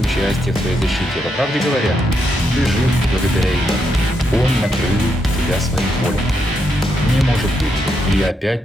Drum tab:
CC |----------------|x---------------|----------------|----------------|
HH |o-o-o-o---------|--o-o-o-o-o-o-o-|o-o-o-o-o-o-o-o-|o-o-o-o-o-o-o-o-|
SD |----o-------o---|----o-------oo--|----o-------oo--|----o------oo---|
T1 |-------------o--|----------------|----------------|----------------|
T2 |--------------o-|----------------|----------------|----------------|
FT |---------------o|----------------|----------------|----------------|
BD |o-----o---------|o------o--o---o-|o-------o-------|o------o--o---o-|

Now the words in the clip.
участие в твоей защите. По правде говоря, ты жив благодаря ему. Он накрыл тебя своим полем. Не может быть. Илья опять